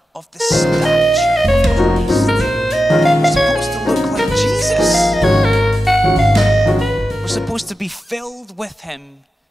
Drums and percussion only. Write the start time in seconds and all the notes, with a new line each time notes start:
0.50 open hi-hat
0.61 snare
0.71 snare
0.82 closed hi-hat
1.01 open hi-hat
1.13 open hi-hat
1.45 open hi-hat
1.64 kick, ride
1.96 open hi-hat
2.08 open hi-hat
2.40 open hi-hat
2.70 closed hi-hat
2.90 open hi-hat
3.02 open hi-hat
3.34 open hi-hat
3.65 open hi-hat
3.96 closed hi-hat
4.15 snare, open hi-hat
4.27 open hi-hat
4.59 closed hi-hat
4.78 open hi-hat
4.90 open hi-hat
5.21 open hi-hat
5.53 closed hi-hat
5.72 open hi-hat
5.85 open hi-hat
6.16 open hi-hat
6.35 snare, ride
6.67 open hi-hat
6.79 open hi-hat
7.10 open hi-hat
7.42 high tom
7.73 snare
7.92 snare